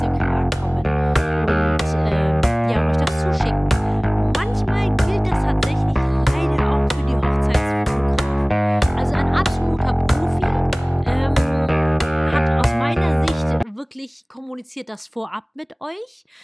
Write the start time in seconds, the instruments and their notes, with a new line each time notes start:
Already playing: picked electric bass F1
0.20 picked electric bass F1
0.52 picked electric bass F1, cajon slap
0.85 picked electric bass D2
1.16 picked electric bass D#2, cajon bass
1.48 picked electric bass D#2
1.79 picked electric bass D#2, cajon slap
2.12 picked electric bass D#2
2.43 picked electric bass A#2, cajon bass
2.75 picked electric bass D#2
3.07 picked electric bass D#2, cajon slap
3.40 picked electric bass G1
3.71 picked electric bass G#1, cajon bass
4.03 picked electric bass G#1
4.35 picked electric bass G#1, cajon slap
4.68 picked electric bass G#1
4.99 picked electric bass G#1, cajon bass
5.31 picked electric bass G#1
5.63 picked electric bass G#1, cajon slap
5.96 picked electric bass C2
6.27 picked electric bass C#2, cajon bass
6.58 picked electric bass C#2
6.90 picked electric bass C#2, cajon slap
7.23 picked electric bass C#2
7.54 picked electric bass G#2, cajon bass
7.86 picked electric bass C#2, cajon bass
8.18 picked electric bass C#2, cajon slap
8.50 picked electric bass G#2
8.82 picked electric bass F1, cajon bass
9.14 picked electric bass F1
9.46 picked electric bass F1, cajon slap
9.79 picked electric bass F1
10.09 picked electric bass F1, cajon bass
10.42 picked electric bass F1
10.73 picked electric bass F1, cajon slap
11.06 picked electric bass F1
11.36 picked electric bass D#2, cajon bass
11.69 picked electric bass D#2
12.00 picked electric bass D#2, cajon slap
12.32 picked electric bass D#2
12.64 picked electric bass A#2, cajon bass
12.96 picked electric bass D#2
13.28 picked electric bass D#2, cajon slap